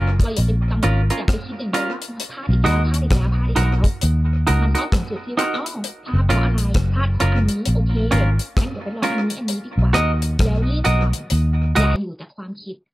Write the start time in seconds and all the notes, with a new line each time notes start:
Already playing: F#1 A#4
0.20 kick, closed hi-hat
0.37 A#1, closed hi-hat
0.83 G#1 C#4 F4 A#4, closed hi-hat
1.10 C#4 F4 A#4, closed hi-hat
1.28 kick, cross-stick, closed hi-hat
1.73 C#4 F4 A#4, closed hi-hat
2.02 closed hi-hat
2.20 closed hi-hat
2.49 B1
2.64 D#2 D#4 F#4 A#4, closed hi-hat
2.94 closed hi-hat
3.10 B1, kick, cross-stick, closed hi-hat
3.56 B1 D#4 F#4 A#4, closed hi-hat
3.84 kick, closed hi-hat
4.01 D#2, closed hi-hat
4.47 C#2 D#4 F#4 A#4, closed hi-hat
4.75 D#4 F#4 A#4, closed hi-hat
4.92 kick, cross-stick, closed hi-hat
5.37 D#4 F#4 A#4, closed hi-hat
5.66 closed hi-hat
5.84 closed hi-hat
6.13 F#1
6.29 A#1 C#4 F4 A#4, closed hi-hat
6.58 closed hi-hat
6.74 F#1, kick, cross-stick, closed hi-hat
7.20 F#1 C#4 F4 A#4, closed hi-hat
7.49 closed hi-hat
7.66 A#1, closed hi-hat
8.11 G#1 C#4 F4 A#4, closed hi-hat
8.39 closed hi-hat
8.57 kick, cross-stick, closed hi-hat
9.02 C#4 F4 A#4, closed hi-hat
9.30 closed hi-hat
9.48 closed hi-hat
9.78 B1
9.93 D#2 F#4 A#4 D#5, cross-stick, closed hi-hat
10.22 closed hi-hat
10.39 B1, kick, cross-stick, closed hi-hat
10.84 B1 F#4 A#4 D#5, closed hi-hat
11.13 closed hi-hat
11.30 D#2, closed hi-hat
11.75 C#2 F#4 A#4 D#5, closed hi-hat